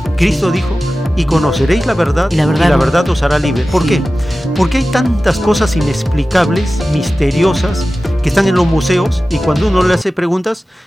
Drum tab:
HH |--o---o---o---o-|--o---o---o---o-|xxoxxxoxxxoxxxox|xxoxxxoxxxoxxxox|
SD |----o-------o---|----o---o---o---|----o-------o---|----o---o---o---|
BD |o---o---o---o---|o---o---o---oo--|o---o---o---o---|o---o---o---oo--|

HH |xxoxxxoxxxoxxxox|
SD |----o-------o---|
BD |o---o---o---o---|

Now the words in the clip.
Cristo dijo, y conoceréis la verdad, y la verdad, os hará libre. ¿Por qué? Porque hay tantas cosas inexplicables, misteriosas, que están en los museos, y cuando uno le hace preguntas,